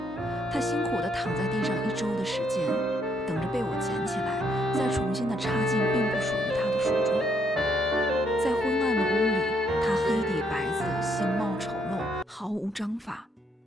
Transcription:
Already playing: grand piano A1 F3 C4 F4, alto saxophone D#4
0.17 grand piano A#1, alto saxophone F4
0.53 grand piano A#3 D4 F4
1.25 grand piano C2, alto saxophone A4
1.62 grand piano G3 C4 D#4
1.96 alto saxophone A#4
2.32 alto saxophone C5
2.67 grand piano G3 C4 D#4
3.02 alto saxophone A4
3.36 grand piano B1, alto saxophone G4
3.71 grand piano G3 D4 G4
4.07 alto saxophone F4
4.40 grand piano C2, alto saxophone G4
4.74 grand piano C4 D#4 G4
5.44 grand piano C2, alto saxophone A4
5.79 grand piano A3 D#4 G4
6.14 alto saxophone D5
6.50 alto saxophone C5
6.85 grand piano A3 D#4 G4
7.21 alto saxophone D#5
7.56 grand piano D2, alto saxophone D5
7.91 grand piano A3 D4 F#4
8.09 alto saxophone C5
8.26 alto saxophone A#4
8.61 alto saxophone A4
8.96 grand piano A3 D4 F#4
9.67 grand piano D#2, alto saxophone A#4
10.04 grand piano G3 A#3 G4
10.23 alto saxophone A4
10.41 alto saxophone G4
10.80 grand piano C2, alto saxophone F4
11.19 grand piano A3 D#4
11.39 alto saxophone D#4
11.59 alto saxophone F4
11.99 grand piano D2, alto saxophone F#4

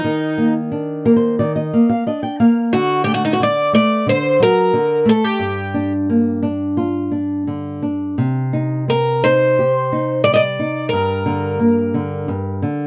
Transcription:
Already playing: twelve-string acoustic guitar D#4
0.04 nylon-string guitar D#3
0.38 nylon-string guitar A#3
0.72 nylon-string guitar D4
1.05 nylon-string guitar A#3 A#4
1.16 nylon-string guitar C5
1.39 nylon-string guitar D#3 D5
1.56 nylon-string guitar D#5
1.73 nylon-string guitar A#3
1.89 nylon-string guitar F5
2.06 nylon-string guitar D4 D#5
2.23 nylon-string guitar G5
2.40 nylon-string guitar A#3 F5
2.73 nylon-string guitar D3, twelve-string acoustic guitar F#4
3.04 nylon-string guitar A3, twelve-string acoustic guitar G4
3.14 twelve-string acoustic guitar F#4
3.25 twelve-string acoustic guitar D#4
3.33 twelve-string acoustic guitar F#4
3.40 nylon-string guitar D3, twelve-string acoustic guitar D5
3.73 nylon-string guitar A3, twelve-string acoustic guitar D5
4.06 nylon-string guitar D3, twelve-string acoustic guitar C5
4.40 nylon-string guitar F#3, twelve-string acoustic guitar A#4
4.73 nylon-string guitar D3
5.05 nylon-string guitar A3, twelve-string acoustic guitar A4
5.24 twelve-string acoustic guitar G4
5.39 nylon-string guitar G2
5.74 nylon-string guitar D4
6.09 nylon-string guitar A#3
6.43 nylon-string guitar D4
6.77 nylon-string guitar F4
7.11 nylon-string guitar D4
7.47 nylon-string guitar D3
7.83 nylon-string guitar D4
8.18 nylon-string guitar C3
8.53 nylon-string guitar D#4
8.88 nylon-string guitar C4, twelve-string acoustic guitar A#4
9.24 nylon-string guitar D#4, twelve-string acoustic guitar C5
9.59 nylon-string guitar G4
9.92 nylon-string guitar D#4
10.24 nylon-string guitar G3, twelve-string acoustic guitar D5
10.34 twelve-string acoustic guitar D5 D#5
10.59 nylon-string guitar D#4
10.89 twelve-string acoustic guitar A#4
10.93 nylon-string guitar G2
11.26 nylon-string guitar D3
11.59 nylon-string guitar A#3
11.94 nylon-string guitar D3
12.28 nylon-string guitar G2
12.62 nylon-string guitar D3

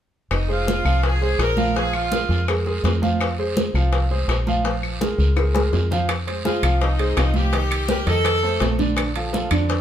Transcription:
0.31 fingered electric bass F1, horn section D#4, high bongo, high conga, long guiro, claves
0.48 grand piano G#3 G#4 C5, horn section F4, high conga
0.67 high bongo, high conga, short guiro
0.85 fingered electric bass C2, grand piano F3 F4 F5, high conga, short guiro, claves
1.03 horn section G#4, high bongo, high conga, long guiro
1.21 grand piano G#3 G#4 C5, high conga
1.39 fingered electric bass A#1, horn section A#4, high bongo, low bongo, high conga, short guiro, claves
1.57 grand piano F3 F4 F5, high conga, short guiro
1.75 grand piano F3 F4 F5, horn section G#4, high bongo, high conga, long guiro
1.93 horn section F4, high conga, claves
2.12 grand piano G#3 G#4 A#4, high bongo, high conga, short guiro
2.29 fingered electric bass F2, high bongo, high conga, short guiro
2.48 grand piano G#3 G#4 A#4, high bongo, high conga, long guiro, claves
2.66 grand piano G#3 G#4 A#4, high bongo, high conga
2.84 fingered electric bass F2, high bongo, low bongo, high conga, short guiro
3.02 grand piano F3 F4 F5, high bongo, high conga, short guiro
3.20 high bongo, high conga, long guiro, claves
3.38 grand piano G#3 G#4 C5, high conga
3.57 high bongo, high conga, short guiro
3.74 fingered electric bass C2, grand piano F3 F4 F5, high conga, short guiro, claves
3.93 high bongo, high conga, long guiro
4.11 grand piano G#3 G#4 C5, high conga
4.28 fingered electric bass A#1, high bongo, low bongo, high conga, short guiro, claves
4.47 grand piano F3 F4 F5, high conga, short guiro
4.64 grand piano F3 F4 F5, high bongo, high conga, long guiro
4.83 high conga, claves
5.01 grand piano G#3 G#4 A#4, high bongo, high conga, short guiro
5.18 fingered electric bass C#2, high bongo, high conga, short guiro
5.37 grand piano G#3 G#4 A#4, high bongo, high conga, long guiro, claves
5.55 grand piano G#3 G#4 A#4, high bongo, high conga
5.73 fingered electric bass F2, low bongo, short guiro
5.91 grand piano F3 F4 F5, low bongo, low conga, short guiro
6.09 high bongo, high conga, high timbale, long guiro, claves
6.27 grand piano G#3 G#4 C5, high conga, high timbale
6.45 grand piano G#3 G#4 C5, horn section F4, high bongo, high conga, low timbale, short guiro
6.63 fingered electric bass C2, grand piano F3 F4 F5, high conga, high timbale, short guiro, claves
6.81 horn section D#4, high bongo, high conga, long guiro
6.99 grand piano G#3 G#4 C5, high conga, high timbale
7.17 fingered electric bass C2, grand piano F3 F4 F5, high bongo, low bongo, high conga, high timbale, low timbale, short guiro, claves
7.34 horn section G4, high conga, short guiro
7.52 grand piano D#3 D#4 D#5, high bongo, high conga, high timbale, long guiro
7.71 high conga, high timbale, claves
7.88 grand piano G3 G4 A#4, horn section G4, high bongo, high conga, low timbale, short guiro
8.06 fingered electric bass F2, grand piano D#3 D#4 D#5, horn section A4, high bongo, high conga, high timbale, short guiro
8.25 high bongo, high conga, high timbale, long guiro, claves
8.43 grand piano A3 A4 C5, high bongo, high conga
8.60 fingered electric bass A#1, high bongo, low bongo, high conga, high timbale, low timbale, short guiro
8.79 grand piano D3 D4 D5, high bongo, high conga, short guiro
8.96 high bongo, high conga, high timbale, long guiro, claves
9.16 grand piano F3 F4 A4, high conga, high timbale
9.33 grand piano F3 F4 A4, high bongo, high conga, low timbale, short guiro
9.51 fingered electric bass F2, grand piano D3 D4 D5, high conga, high timbale, short guiro, claves
9.69 high bongo, high conga, long guiro

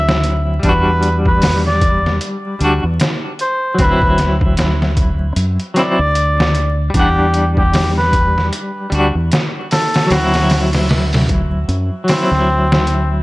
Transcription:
Already playing: fingered electric bass D2, clean electric guitar F#3 C4 E4, muted trumpet E5
0.09 snare
0.24 closed hi-hat
0.59 fingered electric bass E2, clean electric guitar G3, kick, closed hi-hat
0.64 clean electric guitar D4, muted trumpet B4
0.69 clean electric guitar F#4
1.03 closed hi-hat
1.26 muted trumpet B4, kick
1.42 snare, open hi-hat
1.67 muted trumpet D5, snare
1.81 kick, closed hi-hat
2.06 snare
2.21 closed hi-hat
2.59 fingered electric bass D2, clean electric guitar G3 D4, closed hi-hat
2.64 clean electric guitar F#4
2.84 fingered electric bass E2
3.00 snare, closed hi-hat
3.39 muted trumpet C5, closed hi-hat
3.74 clean electric guitar F#3
3.79 fingered electric bass D2, clean electric guitar C4, muted trumpet B4, kick, closed hi-hat
3.84 clean electric guitar E4
4.02 kick
4.18 snare, closed hi-hat
4.41 kick
4.57 snare, closed hi-hat
4.82 snare
4.97 kick, closed hi-hat
5.36 fingered electric bass F#2, closed hi-hat
5.60 closed hi-hat
5.74 clean electric guitar F#3 C4, muted trumpet D5, snare, closed hi-hat
5.79 clean electric guitar E4
5.99 fingered electric bass D2
6.15 closed hi-hat
6.40 snare
6.55 closed hi-hat
6.90 clean electric guitar G3
6.94 fingered electric bass E2, clean electric guitar D4, muted trumpet G4, kick, closed hi-hat
6.99 clean electric guitar F#5
7.34 closed hi-hat
7.57 muted trumpet G4, kick
7.73 snare, open hi-hat
7.98 muted trumpet B4, snare
8.13 kick, closed hi-hat
8.38 snare
8.53 closed hi-hat
8.90 fingered electric bass D2, clean electric guitar G3 D4, closed hi-hat
8.95 clean electric guitar F#4
9.15 fingered electric bass E2
9.32 snare, closed hi-hat
9.71 muted trumpet A4, snare, open hi-hat
9.94 snare, open hi-hat
10.07 fingered electric bass D2, clean electric guitar F#3, open hi-hat
10.11 clean electric guitar C4, muted trumpet F#4, snare
10.16 clean electric guitar E4
10.34 snare, open hi-hat
10.50 snare, open hi-hat
10.73 snare, open hi-hat
10.89 snare, open hi-hat
11.13 snare, open hi-hat
11.29 kick, closed hi-hat
11.68 fingered electric bass F#2, closed hi-hat
12.04 clean electric guitar F#3, open hi-hat
12.09 clean electric guitar C4, muted trumpet C4, snare
12.14 clean electric guitar E4
12.31 fingered electric bass D2, snare
12.72 snare
12.87 closed hi-hat

